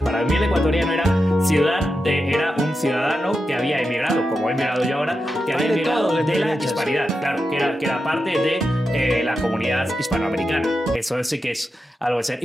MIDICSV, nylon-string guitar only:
0, 0, Header, 1, 2, 480
1, 0, Start_track
1, 0, Key_signature, 5, "major"
1, 0, Tempo, 503356
1, 1004, Time_signature, 6, 3, 24, 8
1, 10449, End_track
2, 0, Start_track
2, 0, Title_t, "Nylon-string guitar"
2, 0, Program_c, 0, 24
2, 53, Note_on_c, 0, 61, 55
2, 55, Note_on_c, 0, 63, 49
2, 61, Note_on_c, 0, 65, 63
2, 287, Note_on_c, 0, 56, 81
2, 439, Note_off_c, 0, 61, 0
2, 439, Note_off_c, 0, 63, 0
2, 441, Note_off_c, 0, 65, 0
2, 516, Note_on_c, 0, 61, 63
2, 524, Note_on_c, 0, 63, 54
2, 524, Note_on_c, 0, 65, 67
2, 750, Note_off_c, 0, 61, 0
2, 752, Note_off_c, 0, 63, 0
2, 755, Note_off_c, 0, 56, 0
2, 757, Note_off_c, 0, 65, 0
2, 760, Note_on_c, 0, 61, 59
2, 766, Note_on_c, 0, 63, 48
2, 769, Note_on_c, 0, 65, 62
2, 952, Note_off_c, 0, 61, 0
2, 954, Note_off_c, 0, 63, 0
2, 957, Note_off_c, 0, 65, 0
2, 995, Note_on_c, 0, 54, 71
2, 1240, Note_on_c, 0, 61, 54
2, 1241, Note_on_c, 0, 66, 48
2, 1247, Note_on_c, 0, 70, 60
2, 1458, Note_off_c, 0, 61, 0
2, 1463, Note_off_c, 0, 66, 0
2, 1464, Note_off_c, 0, 70, 0
2, 1470, Note_on_c, 0, 61, 52
2, 1471, Note_off_c, 0, 54, 0
2, 1473, Note_on_c, 0, 66, 48
2, 1479, Note_on_c, 0, 70, 62
2, 1724, Note_on_c, 0, 49, 70
2, 1868, Note_off_c, 0, 61, 0
2, 1871, Note_off_c, 0, 66, 0
2, 1871, Note_off_c, 0, 70, 0
2, 1958, Note_on_c, 0, 61, 58
2, 1962, Note_on_c, 0, 66, 54
2, 1965, Note_on_c, 0, 70, 63
2, 2187, Note_off_c, 0, 61, 0
2, 2190, Note_off_c, 0, 66, 0
2, 2195, Note_off_c, 0, 70, 0
2, 2198, Note_on_c, 0, 61, 50
2, 2199, Note_off_c, 0, 49, 0
2, 2203, Note_on_c, 0, 66, 48
2, 2206, Note_on_c, 0, 70, 57
2, 2394, Note_off_c, 0, 61, 0
2, 2396, Note_off_c, 0, 66, 0
2, 2399, Note_off_c, 0, 70, 0
2, 2443, Note_on_c, 0, 59, 64
2, 2692, Note_on_c, 0, 71, 46
2, 2694, Note_off_c, 0, 59, 0
2, 2698, Note_on_c, 0, 73, 45
2, 2701, Note_on_c, 0, 75, 48
2, 2911, Note_off_c, 0, 71, 0
2, 2914, Note_off_c, 0, 73, 0
2, 2921, Note_on_c, 0, 71, 45
2, 2923, Note_off_c, 0, 75, 0
2, 2927, Note_on_c, 0, 73, 41
2, 2935, Note_on_c, 0, 75, 55
2, 3163, Note_on_c, 0, 54, 61
2, 3318, Note_off_c, 0, 71, 0
2, 3320, Note_off_c, 0, 73, 0
2, 3325, Note_off_c, 0, 75, 0
2, 3406, Note_on_c, 0, 71, 53
2, 3410, Note_on_c, 0, 73, 49
2, 3416, Note_on_c, 0, 75, 62
2, 3627, Note_off_c, 0, 71, 0
2, 3635, Note_off_c, 0, 73, 0
2, 3638, Note_on_c, 0, 71, 48
2, 3640, Note_off_c, 0, 75, 0
2, 3641, Note_off_c, 0, 54, 0
2, 3646, Note_on_c, 0, 73, 39
2, 3651, Note_on_c, 0, 75, 55
2, 3836, Note_off_c, 0, 71, 0
2, 3841, Note_off_c, 0, 73, 0
2, 3844, Note_off_c, 0, 75, 0
2, 3890, Note_on_c, 0, 59, 59
2, 4140, Note_on_c, 0, 67, 44
2, 4141, Note_on_c, 0, 76, 43
2, 4146, Note_on_c, 0, 78, 55
2, 4364, Note_off_c, 0, 59, 0
2, 4376, Note_off_c, 0, 76, 0
2, 4376, Note_off_c, 0, 78, 0
2, 4380, Note_on_c, 0, 55, 45
2, 4387, Note_on_c, 0, 76, 44
2, 4389, Note_on_c, 0, 78, 49
2, 4519, Note_off_c, 0, 67, 0
2, 4618, Note_on_c, 0, 59, 69
2, 4767, Note_off_c, 0, 55, 0
2, 4771, Note_off_c, 0, 78, 0
2, 4772, Note_off_c, 0, 76, 0
2, 4868, Note_on_c, 0, 55, 53
2, 4871, Note_on_c, 0, 76, 53
2, 4876, Note_on_c, 0, 78, 57
2, 5085, Note_off_c, 0, 59, 0
2, 5088, Note_off_c, 0, 76, 0
2, 5088, Note_off_c, 0, 78, 0
2, 5094, Note_on_c, 0, 67, 45
2, 5098, Note_on_c, 0, 76, 48
2, 5101, Note_on_c, 0, 78, 55
2, 5241, Note_off_c, 0, 55, 0
2, 5283, Note_off_c, 0, 67, 0
2, 5286, Note_off_c, 0, 76, 0
2, 5287, Note_off_c, 0, 78, 0
2, 5337, Note_on_c, 0, 61, 64
2, 5588, Note_on_c, 0, 71, 44
2, 5592, Note_on_c, 0, 73, 42
2, 5803, Note_off_c, 0, 61, 0
2, 5821, Note_off_c, 0, 71, 0
2, 5823, Note_off_c, 0, 73, 0
2, 5832, Note_on_c, 0, 71, 47
2, 5838, Note_on_c, 0, 73, 47
2, 6063, Note_on_c, 0, 56, 73
2, 6212, Note_off_c, 0, 71, 0
2, 6213, Note_off_c, 0, 73, 0
2, 6311, Note_on_c, 0, 71, 51
2, 6315, Note_on_c, 0, 73, 53
2, 6525, Note_off_c, 0, 56, 0
2, 6531, Note_off_c, 0, 71, 0
2, 6537, Note_off_c, 0, 73, 0
2, 6543, Note_on_c, 0, 71, 52
2, 6548, Note_on_c, 0, 73, 44
2, 6548, Note_on_c, 0, 76, 53
2, 6727, Note_off_c, 0, 71, 0
2, 6729, Note_off_c, 0, 76, 0
2, 6730, Note_off_c, 0, 73, 0
2, 6780, Note_on_c, 0, 54, 59
2, 7036, Note_on_c, 0, 66, 46
2, 7039, Note_on_c, 0, 70, 50
2, 7041, Note_on_c, 0, 64, 45
2, 7246, Note_off_c, 0, 54, 0
2, 7251, Note_off_c, 0, 64, 0
2, 7260, Note_off_c, 0, 66, 0
2, 7260, Note_off_c, 0, 70, 0
2, 7263, Note_on_c, 0, 64, 52
2, 7270, Note_on_c, 0, 66, 47
2, 7276, Note_on_c, 0, 70, 49
2, 7501, Note_on_c, 0, 49, 62
2, 7649, Note_off_c, 0, 64, 0
2, 7654, Note_off_c, 0, 66, 0
2, 7654, Note_off_c, 0, 70, 0
2, 7752, Note_on_c, 0, 64, 55
2, 7755, Note_on_c, 0, 66, 46
2, 7762, Note_on_c, 0, 70, 56
2, 7969, Note_off_c, 0, 49, 0
2, 7970, Note_off_c, 0, 64, 0
2, 7978, Note_off_c, 0, 66, 0
2, 7980, Note_off_c, 0, 70, 0
2, 7982, Note_on_c, 0, 64, 53
2, 7988, Note_on_c, 0, 66, 47
2, 7994, Note_on_c, 0, 70, 54
2, 8169, Note_off_c, 0, 64, 0
2, 8174, Note_off_c, 0, 66, 0
2, 8175, Note_off_c, 0, 70, 0
2, 8214, Note_on_c, 0, 59, 64
2, 8473, Note_on_c, 0, 71, 45
2, 8478, Note_on_c, 0, 75, 52
2, 8482, Note_on_c, 0, 73, 47
2, 8687, Note_off_c, 0, 59, 0
2, 8699, Note_off_c, 0, 73, 0
2, 8700, Note_off_c, 0, 71, 0
2, 8705, Note_off_c, 0, 75, 0
2, 8710, Note_on_c, 0, 71, 43
2, 8713, Note_on_c, 0, 73, 39
2, 8716, Note_on_c, 0, 75, 51
2, 8939, Note_on_c, 0, 54, 62
2, 9096, Note_off_c, 0, 73, 0
2, 9097, Note_off_c, 0, 71, 0
2, 9100, Note_off_c, 0, 75, 0
2, 9182, Note_on_c, 0, 71, 53
2, 9184, Note_on_c, 0, 73, 52
2, 9190, Note_on_c, 0, 75, 62
2, 9402, Note_off_c, 0, 71, 0
2, 9403, Note_off_c, 0, 73, 0
2, 9407, Note_off_c, 0, 75, 0
2, 9410, Note_off_c, 0, 54, 0
2, 9413, Note_on_c, 0, 71, 46
2, 9418, Note_on_c, 0, 73, 44
2, 9418, Note_on_c, 0, 75, 48
2, 9605, Note_off_c, 0, 71, 0
2, 9606, Note_off_c, 0, 73, 0
2, 9608, Note_off_c, 0, 75, 0
2, 9637, Note_on_c, 0, 52, 65
2, 9888, Note_on_c, 0, 61, 49
2, 9892, Note_on_c, 0, 64, 46
2, 9898, Note_on_c, 0, 68, 48
2, 10114, Note_off_c, 0, 52, 0
2, 10122, Note_off_c, 0, 61, 0
2, 10126, Note_off_c, 0, 64, 0
2, 10131, Note_off_c, 0, 68, 0
2, 10134, Note_on_c, 0, 61, 46
2, 10138, Note_on_c, 0, 64, 43
2, 10143, Note_on_c, 0, 68, 59
2, 10361, Note_on_c, 0, 47, 65
2, 10449, Note_off_c, 0, 47, 0
2, 10449, Note_off_c, 0, 61, 0
2, 10449, Note_off_c, 0, 64, 0
2, 10449, Note_off_c, 0, 68, 0
2, 10449, End_track
0, 0, End_of_file